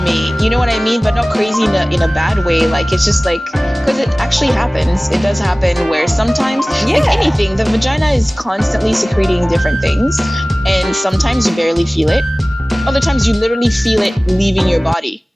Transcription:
0.00 0.35 D2 medium
0.00 0.33 C3 medium
0.00 0.34 C4 medium
0.00 0.34 D#4 medium
0.00 0.35 D5 medium
0.00 0.98 F6 loud
0.07 snare loud
0.07 closed hi-hat medium
0.39 0.68 C2 medium
0.39 kick loud
0.39 closed hi-hat medium
0.58 kick medium
0.71 0.91 D#3 loud
0.71 0.91 D4 loud
0.71 0.91 G4 loud
0.71 closed hi-hat medium
1.02 1.30 D2 medium
1.02 1.22 F5 medium
1.02 1.31 D#6 medium
1.02 kick loud
1.02 closed hi-hat medium
1.22 1.34 D#5 medium
1.22 closed hi-hat soft
1.34 1.53 G5 medium
1.34 snare loud
1.34 closed hi-hat medium
1.54 1.84 C6 medium
1.62 2.66 D3 medium
1.62 2.67 C4 medium
1.62 2.67 F4 medium
1.62 2.68 D5 loud
1.66 2.39 D2 medium
1.66 closed hi-hat medium
1.97 2.26 G6 loud
1.97 kick loud
1.97 closed hi-hat loud
2.29 3.52 F6 medium
2.29 kick loud
2.29 closed hi-hat medium
2.49 2.87 C2 medium
2.60 snare loud
2.60 closed hi-hat medium
2.92 3.20 D2 medium
2.92 kick loud
2.92 closed hi-hat medium
3.11 kick medium
3.23 closed hi-hat medium
3.53 3.83 C2 medium
3.53 4.21 D3 medium
3.53 4.21 C4 medium
3.53 3.63 E4 medium
3.53 3.88 D5 medium
3.53 3.83 A6 medium
3.53 kick loud
3.53 closed hi-hat medium
3.62 4.25 F4 medium
3.75 closed hi-hat soft
3.87 4.06 C5 medium
3.87 snare loud
3.87 closed hi-hat medium
4.06 4.19 D5 medium
4.06 kick loud
4.18 4.47 A#1 medium
4.18 4.37 F5 medium
4.18 closed hi-hat medium
4.37 4.68 A5 medium
4.47 4.95 C2 loud
4.47 5.38 C3 medium
4.47 5.39 C4 medium
4.47 5.39 D#4 medium
4.47 5.40 D5 medium
4.47 kick loud
4.47 closed hi-hat loud
4.82 kick medium
4.82 closed hi-hat medium
5.02 5.40 D2 medium
5.12 snare loud
5.12 closed hi-hat medium
5.45 5.73 C2 medium
5.45 kick medium
5.45 closed hi-hat medium
5.64 kick medium
5.76 6.20 D#3 loud
5.76 6.20 D4 loud
5.76 6.20 G4 loud
5.76 closed hi-hat medium
6.08 6.36 D2 medium
6.08 6.27 F5 medium
6.08 kick loud
6.08 closed hi-hat medium
6.28 6.39 D#5 medium
6.28 closed hi-hat soft
6.40 6.58 G5 medium
6.40 snare loud
6.40 closed hi-hat medium
6.59 6.89 C6 medium
6.67 7.72 D3 medium
6.67 7.72 C4 medium
6.67 7.73 F4 medium
6.67 7.73 D5 loud
6.71 7.44 D2 medium
6.71 closed hi-hat medium
7.03 kick loud
7.03 closed hi-hat loud
7.34 kick medium
7.34 closed hi-hat medium
7.54 7.93 C2 medium
7.65 snare loud
7.65 closed hi-hat medium
7.98 8.26 D2 medium
7.98 kick loud
7.98 open hi-hat medium
8.16 kick medium
8.29 closed hi-hat medium
8.58 8.88 C2 loud
8.58 9.26 D3 medium
8.58 9.27 C4 medium
8.58 8.69 E4 medium
8.58 8.93 D5 medium
8.58 kick loud
8.58 closed hi-hat medium
8.67 9.31 F4 medium
8.80 closed hi-hat medium
8.93 9.11 C5 medium
8.93 snare loud
8.93 closed hi-hat medium
9.12 9.24 D5 medium
9.12 kick loud
9.23 9.52 A#1 medium
9.23 9.42 F5 medium
9.23 closed hi-hat medium
9.43 9.54 A5 medium
9.55 10.00 C2 loud
9.55 9.84 G6 loud
9.55 kick loud
9.55 closed hi-hat loud
9.86 11.09 F6 loud
9.86 kick medium
9.86 closed hi-hat medium
10.07 10.45 D2 medium
10.18 snare loud
10.18 closed hi-hat medium
10.50 10.78 C2 medium
10.50 kick medium
10.50 closed hi-hat medium
10.69 kick medium
10.81 11.02 D#3 loud
10.81 11.02 D4 loud
10.81 11.02 G4 loud
10.81 closed hi-hat medium
11.13 11.41 D2 medium
11.13 11.42 D#6 medium
11.13 kick medium
11.13 closed hi-hat medium
11.33 closed hi-hat soft
11.45 snare loud
11.45 closed hi-hat medium
11.76 12.49 D2 medium
11.76 closed hi-hat medium
12.08 12.36 G6 loud
12.08 kick loud
12.08 closed hi-hat loud
12.39 13.62 F6 medium
12.39 kick loud
12.39 closed hi-hat medium
12.59 12.98 C2 medium
12.70 snare loud
12.70 closed hi-hat medium
13.02 13.31 D2 medium
13.02 kick loud
13.02 closed hi-hat medium
13.21 kick medium
13.33 closed hi-hat medium
13.65 13.93 C2 medium
13.65 13.94 A6 medium
13.65 kick medium
13.65 closed hi-hat medium
13.85 closed hi-hat medium
13.97 snare loud
13.97 closed hi-hat medium
14.17 kick loud
14.29 14.57 A#1 medium
14.29 closed hi-hat medium
14.58 14.94 C2 loud
14.58 14.94 C3 medium
14.58 14.94 C4 medium
14.58 14.94 D#4 medium
14.58 14.94 D5 medium
14.58 kick loud
14.58 closed hi-hat loud

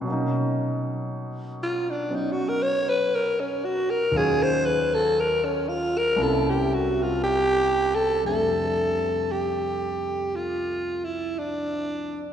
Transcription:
0.01 4.11 B2 medium
0.01 2.08 F#3 medium
0.07 4.14 A#3 medium
0.07 2.10 C#4 medium
0.12 4.17 D#4 medium
1.63 1.92 F4 medium
1.90 2.17 D4 medium
2.09 4.12 F#3 soft
2.09 4.14 B3 soft
2.09 4.14 C#4 soft
2.15 2.33 D#4 medium
2.32 2.50 F#4 medium
2.49 2.64 A#4 medium
2.62 2.91 C#5 medium
2.89 3.16 B4 medium
3.15 3.42 A#4 medium
3.40 3.66 C#4 medium
3.65 3.92 F#4 medium
3.90 4.18 A#4 medium
4.12 6.17 D#2 medium
4.12 6.18 D#3 medium
4.12 6.19 F#3 medium
4.12 6.19 C#4 medium
4.16 6.20 F4 medium
4.16 4.44 G#4 medium
4.43 4.67 C5 loud
4.65 4.96 B4 medium
4.94 5.21 A4 loud
5.20 5.46 A#4 medium
5.45 5.70 C#4 medium
5.69 5.99 F4 medium
5.98 6.24 A#4 loud
6.16 8.24 C2 medium
6.16 8.23 C3 medium
6.16 8.25 A#3 medium
6.16 8.26 C#4 medium
6.21 8.27 E4 medium
6.21 6.51 A4 medium
6.50 6.75 G4 medium
6.74 7.04 F#4 medium
7.02 7.21 F4 medium
7.24 7.96 G4 loud
7.95 8.26 A4 loud
8.23 12.33 F2 soft
8.23 12.33 C3 soft
8.23 12.33 G3 soft
8.23 12.33 A3 soft
8.23 9.33 A4 medium
8.28 12.33 D4 soft
8.28 12.33 E5 soft
9.31 10.37 G4 medium
10.35 11.06 F4 medium
11.04 11.40 E4 medium
11.38 12.22 D4 medium

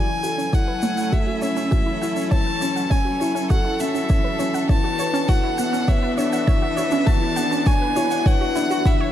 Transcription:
0.00 2.27 F#1 medium
0.00 0.22 E3 medium
0.00 4.65 F#3 medium
0.00 4.65 C#4 medium
0.00 4.65 E4 medium
0.00 9.12 A4 medium
0.00 0.55 G#5 loud
0.00 2.29 G#5 medium
0.08 0.23 E4 medium
0.23 0.52 A4 medium
0.23 0.38 F#5 medium
0.23 shaker medium
0.38 0.48 C#4 medium
0.38 shaker soft
0.53 0.81 E4 medium
0.53 0.59 C#5 medium
0.53 1.15 F#5 medium
0.53 kick medium
0.53 shaker soft
0.68 0.78 B4 medium
0.82 1.11 A3 medium
0.82 0.93 C#5 medium
0.82 shaker medium
0.97 1.04 F#5 medium
0.97 shaker soft
1.12 1.41 A4 medium
1.12 1.22 C#5 medium
1.12 1.43 E5 medium
1.12 kick medium
1.12 shaker soft
1.27 1.42 F#4 medium
1.42 1.71 C#4 medium
1.42 1.48 C#5 medium
1.42 2.28 E5 medium
1.42 shaker medium
1.57 1.71 C#4 loud
1.57 shaker soft
1.71 2.01 E3 medium
1.71 1.82 F#4 medium
1.71 kick loud
1.71 shaker soft
1.86 2.01 E4 medium
2.02 2.30 E4 medium
2.02 2.16 F#5 medium
2.02 shaker medium
2.16 2.26 C#4 medium
2.16 shaker medium
2.31 3.75 F#1 medium
2.31 2.60 E3 medium
2.31 9.12 F#4 medium
2.31 2.37 C#5 medium
2.31 2.92 A5 loud
2.31 kick medium
2.31 shaker soft
2.46 2.56 B4 medium
2.61 2.89 C#4 medium
2.61 2.71 C#5 medium
2.61 shaker medium
2.76 2.82 F#5 medium
2.76 shaker medium
2.90 3.01 C#5 medium
2.90 3.50 G#5 loud
2.90 kick medium
2.90 shaker soft
3.05 3.20 F#4 medium
3.20 3.49 E4 loud
3.20 3.26 C#5 medium
3.20 shaker medium
3.35 3.49 C#4 medium
3.35 shaker medium
3.50 3.60 F#4 medium
3.50 3.79 A4 medium
3.50 3.82 F#5 loud
3.50 kick loud
3.50 shaker soft
3.65 3.79 E4 medium
3.80 4.64 G#1 medium
3.80 4.09 C#4 medium
3.80 4.69 E5 medium
3.80 3.94 F#5 medium
3.80 shaker medium
3.95 4.05 C#4 medium
3.95 shaker medium
4.09 4.38 E3 medium
4.09 4.16 C#5 medium
4.09 kick loud
4.09 shaker medium
4.24 4.34 B4 medium
4.39 4.68 C#4 medium
4.39 4.49 C#5 medium
4.39 shaker medium
4.54 4.60 F#5 medium
4.54 shaker medium
4.69 7.02 E1 loud
4.69 4.98 E3 medium
4.69 9.12 E3 medium
4.69 9.12 B3 medium
4.69 9.12 D4 medium
4.69 4.79 C#5 medium
4.69 5.30 A5 loud
4.69 kick loud
4.69 shaker soft
4.84 4.98 F#4 medium
4.99 5.27 B4 medium
4.99 5.05 C#5 medium
4.99 shaker medium
5.14 5.28 C#4 loud
5.14 shaker medium
5.28 5.57 E4 medium
5.28 5.39 F#4 loud
5.28 5.90 F#5 medium
5.28 kick medium
5.28 shaker soft
5.43 5.58 E4 medium
5.58 5.87 B3 medium
5.58 5.72 F#5 medium
5.58 shaker medium
5.73 5.83 C#4 medium
5.73 shaker medium
5.88 6.16 B4 medium
5.88 5.94 C#5 medium
5.88 6.17 E5 loud
5.88 kick loud
5.88 shaker soft
6.03 6.13 B4 medium
6.17 6.46 D4 medium
6.17 6.28 C#5 medium
6.17 7.08 E5 medium
6.17 shaker medium
6.33 6.39 F#5 medium
6.33 shaker medium
6.47 6.76 E3 medium
6.47 6.57 C#5 medium
6.47 kick loud
6.47 shaker soft
6.62 6.76 F#4 medium
6.77 7.06 E4 medium
6.77 6.83 C#5 medium
6.77 shaker medium
6.91 7.06 C#4 loud
6.91 shaker medium
7.07 8.51 E1 medium
7.07 7.35 E3 medium
7.07 7.17 F#4 loud
7.07 7.68 A5 loud
7.07 kick loud
7.07 shaker soft
7.21 7.36 E4 medium
7.36 7.65 D4 medium
7.36 7.51 F#5 medium
7.36 shaker medium
7.51 7.61 C#4 medium
7.51 shaker medium
7.66 7.95 D4 medium
7.66 7.72 C#5 medium
7.66 8.28 G#5 medium
7.66 kick loud
7.66 shaker soft
7.81 7.91 B4 medium
7.96 8.25 E4 loud
7.96 8.06 C#5 medium
7.96 shaker medium
8.11 8.17 F#5 medium
8.11 shaker medium
8.26 8.54 B4 medium
8.26 8.36 C#5 medium
8.26 8.88 F#5 loud
8.26 kick loud
8.26 shaker medium
8.41 8.55 F#4 medium
8.55 9.12 F#1 loud
8.55 8.84 D4 medium
8.55 8.65 E4 medium
8.55 shaker medium
8.70 8.80 F#4 medium
8.70 shaker medium
8.85 9.12 E3 medium
8.85 8.95 E4 medium
8.85 9.12 E5 medium
8.85 kick loud
8.85 shaker medium
9.00 9.12 C#5 medium

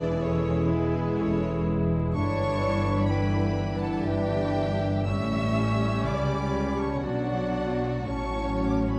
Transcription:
0.00 1.15 E1 medium
0.00 1.15 E2 medium
0.00 2.19 E2 medium
0.00 1.66 B2 soft
0.00 2.17 E3 medium
0.00 2.11 G#3 medium
0.00 2.16 G#3 medium
0.00 1.90 B3 medium
0.00 0.21 D4 medium
0.00 0.44 E4 soft
0.00 2.11 E4 medium
0.00 2.12 E4 medium
0.00 2.18 G#4 medium
0.00 0.21 B4 medium
0.00 0.18 D5 loud
0.20 0.68 C#4 medium
0.20 0.69 G#4 medium
0.20 0.69 A4 medium
0.20 0.69 C#5 medium
0.45 0.92 E4 medium
0.69 1.18 B3 medium
0.69 1.19 G#4 medium
0.69 1.16 G#4 medium
0.69 1.18 B4 medium
1.18 2.15 E1 medium
1.18 2.14 E2 medium
1.18 1.68 C#4 medium
1.18 2.19 G#4 medium
1.18 1.67 A4 medium
1.18 1.67 C#5 medium
1.67 2.19 B2 soft
1.92 2.62 B3 soft
2.12 4.04 G2 medium
2.12 4.03 G2 medium
2.12 4.06 D3 medium
2.12 5.03 E3 medium
2.12 3.09 E3 medium
2.12 5.02 D4 medium
2.12 3.07 D4 medium
2.12 4.05 E4 medium
2.12 3.11 A5 medium
2.12 3.04 C#6 loud
2.17 4.04 G1 medium
2.17 3.06 C#5 loud
2.40 4.09 D3 soft
2.63 4.08 B3 medium
3.08 4.03 E3 medium
3.08 4.03 D4 medium
3.08 3.55 E4 medium
3.08 3.81 B4 medium
3.08 3.79 G5 medium
3.08 3.79 B5 medium
3.32 3.80 D4 medium
3.56 7.07 E4 medium
3.79 4.80 D4 medium
3.79 4.05 A4 medium
3.79 4.06 F#5 medium
3.79 4.04 A5 medium
4.04 5.06 G1 medium
4.04 5.12 G2 medium
4.04 5.06 G2 medium
4.04 4.79 E3 medium
4.04 5.06 E3 medium
4.04 5.06 D4 medium
4.04 4.79 D4 medium
4.04 5.08 G4 medium
4.04 5.09 E5 medium
4.04 5.08 G5 loud
4.29 5.12 D3 medium
4.56 5.12 A#3 soft
4.81 5.12 D4 medium
5.06 6.07 A1 medium
5.06 7.07 A2 medium
5.06 6.07 A2 medium
5.06 6.84 G3 medium
5.06 7.04 G3 medium
5.06 7.06 G3 medium
5.06 6.84 C#4 medium
5.06 7.04 C#4 medium
5.06 7.06 C#4 medium
5.06 6.05 E5 medium
5.06 6.09 C#6 medium
5.06 6.04 E6 loud
5.33 7.07 E3 soft
5.59 7.54 A3 medium
6.07 7.04 C#2 medium
6.07 7.04 C#3 medium
6.07 6.54 G4 soft
6.07 6.80 D5 medium
6.07 6.81 B5 medium
6.07 6.79 D6 medium
6.55 7.07 G4 soft
6.79 7.03 C#5 medium
6.79 7.04 A5 medium
6.79 7.03 C#6 medium
7.01 8.06 B1 medium
7.01 8.12 B2 medium
7.01 8.06 B2 medium
7.01 8.99 F#3 medium
7.01 8.05 F#3 medium
7.01 8.04 D4 medium
7.01 8.07 D4 medium
7.01 8.06 F#4 medium
7.01 8.07 D5 medium
7.01 8.06 F#5 medium
7.05 8.07 F#3 medium
7.05 8.08 D4 medium
7.29 8.32 F#3 soft
7.56 8.56 A3 soft
8.06 8.99 A1 medium
8.06 8.99 A2 medium
8.06 8.99 F#3 medium
8.06 8.99 C#4 medium
8.06 8.99 C#5 medium
8.06 8.79 A5 medium
8.06 8.69 C#6 medium
8.33 8.99 F#3 soft
8.57 8.99 A3 soft
8.71 8.80 D6 medium
8.81 8.89 C#6 medium
8.90 8.98 B5 medium

